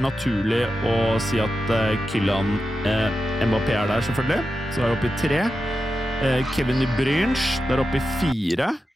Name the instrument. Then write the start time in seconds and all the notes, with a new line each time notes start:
pipe organ
Already playing: A#1 A#2 G3
0.07 C5
0.46 G1 G2 G3 A#3 D4 A#4
0.53 C5
0.61 D4 G4 A#4
2.09 F#1 F#2 A3 C4 D4 F#4 A4
2.95 F#4 A4 D5
3.77 G1 G2 G3 A#3 D4 G4 C5
4.18 G4 A#4 D5
5.00 D#5
5.42 F1 F2 A3 D4 A4 D5 F5
6.27 G5
6.36 F5
6.45 D#5
6.54 F5
6.63 D5
7.03 D#1 D#2 G3 C4 G4 C5 D#5
7.43 F5
8.24 G5